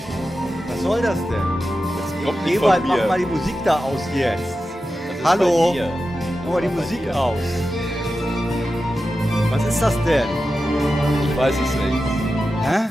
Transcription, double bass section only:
0.05 0.57 E1 medium
0.68 1.20 F1 soft
1.30 1.82 F1 medium
2.56 3.10 E1 medium
3.21 3.76 C2 soft
3.87 4.44 F1 medium
5.20 6.43 F1 medium
6.47 7.09 E1 medium
7.11 7.74 F1 medium
7.74 8.94 A#1 medium
8.97 9.57 A1 medium
9.59 10.21 A#1 medium
10.21 11.41 D2 medium
11.45 12.05 C2 medium
12.07 12.69 A1 medium
12.69 12.72 F1 medium

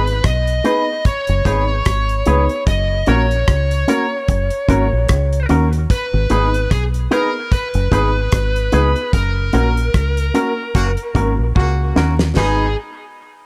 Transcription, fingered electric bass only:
0.00 0.19 G#1 medium
0.25 0.60 B1 medium
1.29 1.44 F#1 medium
1.45 1.81 G#1 loud
1.87 2.22 G#1 medium
2.27 2.47 C#2 medium
2.67 3.02 F#1 loud
3.08 3.43 A#1 medium
3.48 3.83 C#2 medium
4.29 4.49 F#1 loud
4.69 4.89 G#1 loud
4.93 5.08 A#1 medium
5.10 5.45 C#2 loud
5.50 5.85 D#2 medium
6.14 6.29 G#1 loud
6.31 6.66 G#1 medium
6.71 7.07 B1 medium
7.75 7.90 F#1 loud
7.92 8.28 G#1 medium
8.33 8.68 G#1 medium
8.73 8.93 C#2 medium
9.13 9.49 F#1 loud
9.54 9.89 A#1 medium
9.94 10.30 C#2 medium
10.75 10.95 F#1 medium
11.15 11.36 G#1 loud
11.39 11.54 A#1 medium
11.56 11.92 C#2 medium
11.96 12.32 D#2 medium
12.37 12.74 G#1 loud

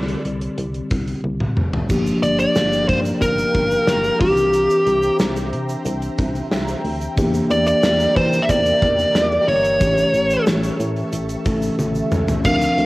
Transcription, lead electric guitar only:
2.23 2.38 D5 medium
2.40 2.86 D5 loud
2.89 2.97 C5 medium
3.22 4.20 A#4 medium
4.21 5.16 G4 medium
7.51 7.66 D5 loud
7.67 8.13 D5 loud
8.17 8.43 C5 medium
8.42 8.49 E5 medium
8.50 9.48 D5 loud
9.48 10.43 C#5 medium
12.45 12.85 F5 loud

